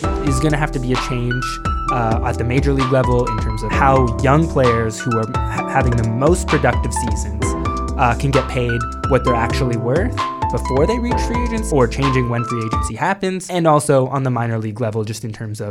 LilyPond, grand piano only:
\new Staff \with { instrumentName = "Grand piano" } { \time 4/4 \key e \minor \tempo 4 = 130 <e d' g'>1 | <e d' g'>1 | <fis d' e'>1 | <fis d' e'>1 |
<c b e'>1 | <c b e'>1 | <a e' c''>1 | }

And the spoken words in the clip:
is going to have to be a change uh, at the major league level in terms of how young players who are ha- having the most productive seasons uh, can get paid what they're actually worth before they reach free agency or changing when free agency happens and also on the minor league level just in terms of